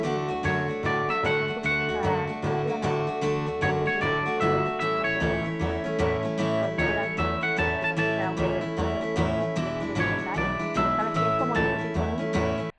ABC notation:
X:1
M:4/4
L:1/8
Q:"Swing" 1/4=151
K:A
V:1 name="Clean electric guitar"
z2 c2 d e f2 | f4 z4 | z2 c c d2 e2 | e c6 z |
z2 c2 e f a a | a4 z4 | z2 c2 d2 e2 | e2 a2 z4 |]
V:2 name="Steel-string acoustic guitar"
[D,A,DF] [A,DF] [D,A,DF] [A,DF] [D,A,DF] [A,DF] [D,A,DF] [A,DF] | [D,A,DF] [A,DF] [D,A,DF] [A,DF] [D,A,DF] [A,DF] [D,A,DF] [A,DF] | [D,A,DF] [A,DF] [D,A,DF] [A,DF] [D,A,DF] [A,DF] [D,A,DF] [A,DF] | [A,,E,A,CE] [A,CE] [A,,E,A,CE] [A,CE] [E,A,CE] [A,CE] [A,,E,A,CE] [A,CE] |
[A,,E,A,CE] [A,C] [A,,E,A,CE] [A,CE] [E,A,CE] [A,CE] [A,,E,A,CE] [A,CE] | [A,,E,A,CE] [A,CE] [A,,E,A,CE] [A,CE] [E,A,CE] [A,CE] [A,,E,A,CE] [A,CE] | [E,,B,,E,G,DE] [E,G,DE] [E,,B,,E,G,DE] [E,G,DE] [E,G,DE] [E,G,DE] [E,,B,,E,G,DE] [E,G,DE] | [A,,E,A,CE] [A,CE] [A,,E,A,CE] [A,CE] [E,A,CE] [A,CE] [A,,E,A,CE] [A,CE] |]
V:3 name="Upright bass" clef=bass
D,, D,, F,, z A,, z A,, z | D,, D,, F,, z A,, z A,, z | D,, D,, F,, z A,, z =G,,, z | A,,, A,,, C,, z E,, z E,, z |
A,,, A,,, C,, z E,, z E,, z | A,,, A,,, C,, z E,, z E,, z | E,,, E,,, G,,, z B,,, z B,,, z | A,,, A,,, C,, z E,, z E,, z |]